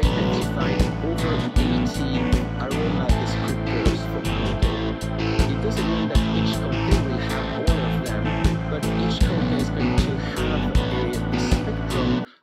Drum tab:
HH |x-x-x-x-x-x-x-x-|x-x-x-x-x-x-x-x-|x-x-x-x-x-x-x-x-|x-x-x-x-x-x-x-x-|
SD |----o--o----o---|----o--o----o---|----o-------o---|----o-------o---|
BD |o---o---o---o---|o---o---o---o---|o---o---o---o---|o---o---o---o---|